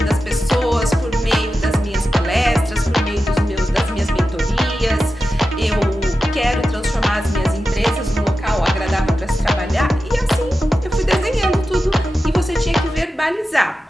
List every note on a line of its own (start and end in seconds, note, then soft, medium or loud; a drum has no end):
0.00 0.07 C#2 medium
0.00 0.05 D#4 medium
0.11 0.15 D#4 medium
0.11 kick loud
0.11 closed hi-hat medium
0.21 closed hi-hat medium
0.31 0.38 D#1 medium
0.31 0.35 A#4 medium
0.31 open hi-hat loud
0.41 0.48 D#1 medium
0.41 closed hi-hat medium
0.51 0.54 E5 medium
0.51 kick loud
0.51 clap loud
0.51 closed hi-hat medium
0.62 0.66 D#4 medium
0.62 closed hi-hat soft
0.72 0.79 D#2 loud
0.72 open hi-hat medium
0.82 0.89 D#1 medium
0.82 0.86 D#4 medium
0.82 closed hi-hat medium
0.92 0.97 E4 medium
0.92 kick loud
0.92 closed hi-hat medium
1.02 closed hi-hat soft
1.13 1.19 D#1 loud
1.13 1.17 A#4 medium
1.13 open hi-hat loud
1.23 1.30 D#1 medium
1.23 closed hi-hat medium
1.33 1.40 D#4 loud
1.33 kick loud
1.33 clap loud
1.33 closed hi-hat medium
1.43 1.50 D#5 medium
1.43 closed hi-hat soft
1.53 1.60 D#1 medium
1.53 open hi-hat medium
1.64 1.70 C#2 medium
1.64 1.68 D#4 medium
1.64 closed hi-hat medium
1.74 1.78 D#4 medium
1.74 kick loud
1.74 closed hi-hat medium
1.84 closed hi-hat medium
1.94 2.01 D#1 loud
1.94 1.99 A#4 medium
1.94 open hi-hat loud
2.04 2.11 D#1 medium
2.04 closed hi-hat medium
2.15 2.17 E5 medium
2.15 kick loud
2.15 clap loud
2.15 closed hi-hat medium
2.25 2.29 D#4 medium
2.25 closed hi-hat soft
2.35 2.42 D#2 loud
2.35 open hi-hat medium
2.45 2.52 D#1 medium
2.45 2.50 D#4 medium
2.45 closed hi-hat medium
2.55 2.60 E4 medium
2.55 kick loud
2.55 closed hi-hat medium
2.66 closed hi-hat soft
2.76 2.83 D#1 loud
2.76 2.80 A#4 medium
2.76 open hi-hat loud
2.86 2.93 D#2 medium
2.86 closed hi-hat soft
2.96 3.03 D#4 loud
2.96 kick loud
2.96 clap loud
2.96 closed hi-hat medium
3.06 3.13 D#5 medium
3.06 closed hi-hat soft
3.17 3.23 C#2 medium
3.17 open hi-hat medium
3.27 3.34 D#1 medium
3.27 3.31 D#4 medium
3.27 closed hi-hat soft
3.37 3.41 D#4 medium
3.37 kick loud
3.37 closed hi-hat medium
3.47 closed hi-hat soft
3.57 3.64 D#1 loud
3.57 3.62 A#4 medium
3.57 open hi-hat loud
3.68 3.75 D#1 medium
3.68 closed hi-hat soft
3.78 3.80 E5 medium
3.78 kick loud
3.78 clap loud
3.78 closed hi-hat medium
3.88 3.92 D#4 medium
3.88 closed hi-hat soft
3.98 4.05 D#2 medium
3.98 open hi-hat medium
4.08 4.15 D#1 medium
4.08 4.13 D#4 medium
4.08 closed hi-hat medium
4.19 4.23 E4 medium
4.19 kick loud
4.19 closed hi-hat medium
4.29 closed hi-hat medium
4.39 4.46 D#1 loud
4.39 4.43 A#4 medium
4.39 open hi-hat loud
4.49 4.56 D#1 medium
4.49 closed hi-hat soft
4.59 4.66 D#4 loud
4.59 kick loud
4.59 clap loud
4.59 closed hi-hat medium
4.70 4.76 D#5 medium
4.70 closed hi-hat soft
4.80 4.87 D#1 medium
4.80 open hi-hat medium
4.90 4.97 C#2 medium
4.90 4.94 D#4 medium
4.90 closed hi-hat medium
5.00 5.05 D#4 medium
5.00 kick loud
5.00 closed hi-hat medium
5.11 closed hi-hat medium
5.21 5.28 D#1 loud
5.21 5.25 A#4 medium
5.21 open hi-hat loud
5.31 5.38 D#1 medium
5.31 closed hi-hat medium
5.41 5.44 E5 medium
5.41 kick loud
5.41 clap loud
5.41 closed hi-hat medium
5.51 5.56 D#4 medium
5.51 closed hi-hat soft
5.62 5.68 D#2 loud
5.62 open hi-hat medium
5.72 5.79 D#1 medium
5.72 5.76 D#4 medium
5.72 closed hi-hat medium
5.82 5.86 E4 medium
5.82 kick loud
5.82 closed hi-hat medium
5.92 closed hi-hat medium
6.02 6.09 D#1 loud
6.02 6.07 A#4 medium
6.02 open hi-hat loud
6.13 6.19 D#1 medium
6.13 closed hi-hat medium
6.23 6.29 D#4 loud
6.23 kick loud
6.23 clap loud
6.23 closed hi-hat medium
6.33 6.40 D#5 medium
6.33 closed hi-hat medium
6.43 6.50 D#1 medium
6.43 open hi-hat medium
6.53 6.60 C#2 medium
6.53 6.58 D#4 medium
6.53 closed hi-hat medium
6.64 6.68 D#4 medium
6.64 kick loud
6.64 closed hi-hat medium
6.74 closed hi-hat medium
6.84 6.91 D#1 loud
6.84 6.88 A#4 medium
6.84 open hi-hat loud
6.94 7.01 D#1 medium
6.94 closed hi-hat medium
7.04 7.07 E5 medium
7.04 kick loud
7.04 clap loud
7.04 closed hi-hat loud
7.15 7.19 D#4 medium
7.15 closed hi-hat medium
7.25 7.32 D#2 loud
7.25 open hi-hat medium
7.35 7.42 D#1 medium
7.35 7.39 D#4 medium
7.35 closed hi-hat medium
7.45 7.50 E4 medium
7.45 kick loud
7.45 closed hi-hat loud
7.55 closed hi-hat medium
7.66 7.72 D#1 loud
7.66 7.70 A#4 medium
7.66 open hi-hat loud
7.76 7.83 D#1 medium
7.76 closed hi-hat medium
7.86 7.93 D#4 loud
7.86 kick loud
7.86 clap loud
7.86 closed hi-hat medium
7.96 8.03 D#5 medium
7.96 closed hi-hat medium
8.06 8.13 D#1 medium
8.06 open hi-hat medium
8.17 8.23 C#2 medium
8.17 8.21 D#4 medium
8.17 closed hi-hat medium
8.27 8.31 D#4 medium
8.27 kick loud
8.27 closed hi-hat loud
8.37 closed hi-hat medium
8.47 8.54 D#1 medium
8.47 8.52 A#4 medium
8.47 open hi-hat loud
8.57 8.64 D#1 medium
8.57 closed hi-hat medium
8.68 8.70 E5 medium
8.68 kick loud
8.68 clap loud
8.68 closed hi-hat loud
8.78 8.82 D#4 medium
8.78 closed hi-hat medium
8.88 8.95 D#2 medium
8.88 clap soft
8.88 open hi-hat medium
8.98 9.05 D#1 medium
8.98 9.03 D#4 medium
8.98 closed hi-hat medium
9.08 9.13 E4 medium
9.08 kick loud
9.08 closed hi-hat loud
9.19 closed hi-hat medium
9.29 9.36 D#1 medium
9.29 9.33 A#4 medium
9.29 open hi-hat loud
9.39 9.46 D#1 medium
9.39 closed hi-hat medium
9.49 9.56 D#4 loud
9.49 kick loud
9.49 clap loud
9.49 closed hi-hat loud
9.59 9.66 D#5 medium
9.59 closed hi-hat medium
9.70 9.77 D#2 medium
9.70 open hi-hat medium
9.80 9.87 C#2 medium
9.80 9.84 D#4 medium
9.80 closed hi-hat medium
9.90 9.94 D#4 medium
9.90 kick loud
9.90 closed hi-hat loud
10.00 closed hi-hat medium
10.11 10.17 D#1 loud
10.11 10.15 A#4 medium
10.11 open hi-hat loud
10.21 10.28 D#1 medium
10.21 closed hi-hat medium
10.31 10.34 E5 medium
10.31 kick loud
10.31 clap loud
10.31 closed hi-hat loud
10.41 10.46 D#4 medium
10.41 closed hi-hat medium
10.51 10.58 D#2 loud
10.51 open hi-hat medium
10.62 10.68 D#1 medium
10.62 10.66 D#4 medium
10.62 closed hi-hat medium
10.72 10.76 E4 medium
10.72 kick loud
10.72 closed hi-hat loud
10.82 closed hi-hat medium
10.92 10.99 D#1 loud
10.92 10.97 A#4 medium
10.92 open hi-hat loud
11.02 11.09 D#1 medium
11.02 closed hi-hat medium
11.13 11.19 D#4 loud
11.13 kick loud
11.13 clap loud
11.13 closed hi-hat loud
11.23 11.29 D#5 medium
11.23 closed hi-hat medium
11.33 11.40 D#1 medium
11.33 open hi-hat medium
11.43 11.50 C#2 medium
11.43 11.46 D#5 loud
11.43 closed hi-hat medium
11.53 11.58 D#4 medium
11.53 kick loud
11.53 closed hi-hat medium
11.64 closed hi-hat medium
11.74 11.81 D#1 loud
11.74 11.78 A#4 medium
11.74 open hi-hat loud
11.84 11.91 D#1 medium
11.84 closed hi-hat medium
11.94 11.97 E5 medium
11.94 kick loud
11.94 clap loud
11.94 closed hi-hat medium
12.04 12.09 D#4 medium
12.04 closed hi-hat medium
12.15 12.21 D#2 loud
12.15 open hi-hat loud
12.25 12.32 D#1 medium
12.25 12.29 D#4 medium
12.25 closed hi-hat medium
12.35 12.39 E4 medium
12.35 kick loud
12.35 closed hi-hat medium
12.45 closed hi-hat medium
12.55 12.62 D#1 loud
12.55 12.60 A#4 medium
12.55 open hi-hat loud
12.66 12.72 D#1 medium
12.66 closed hi-hat medium
12.76 12.82 D#4 loud
12.76 kick loud
12.76 clap loud
12.76 closed hi-hat medium
12.86 12.93 D#5 medium
12.86 closed hi-hat medium
12.96 13.03 D#1 medium
12.96 open hi-hat loud